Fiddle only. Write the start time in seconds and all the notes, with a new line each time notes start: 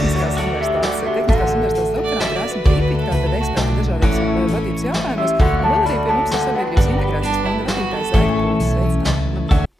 2.04 D5
2.20 E5
2.36 D5
2.51 B4
2.65 D5
2.80 B4
2.97 A4
3.12 B4
3.27 A4
3.41 F#4
3.56 D4
7.22 D4
7.45 E4
7.67 F#4
7.91 A4